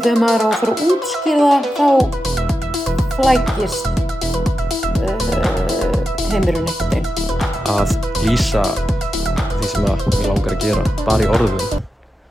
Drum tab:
HH |xxoxxxox--------|xxoxxxoxxxoxxxox|xxoxxxoxxxoxxxox|xxoxxxoxxxoxxxox|
CP |----x-----------|------------x---|------------x---|------------x---|
BD |o---o-----------|o---o---o---o---|o---o---o---o---|o---o---o---o---|

HH |xxoxxxoxxxoxxxox|xxoxxxoxxxoxxxox|
CP |------------x---|------------x---|
BD |o---o---o---o---|o---o---o---o---|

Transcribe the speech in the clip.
þegar maður á að fara að útskýra þá flækist uh, heimurinn einhvern veginn. Að lýsa því sem að mér langar að gera bara í orðum.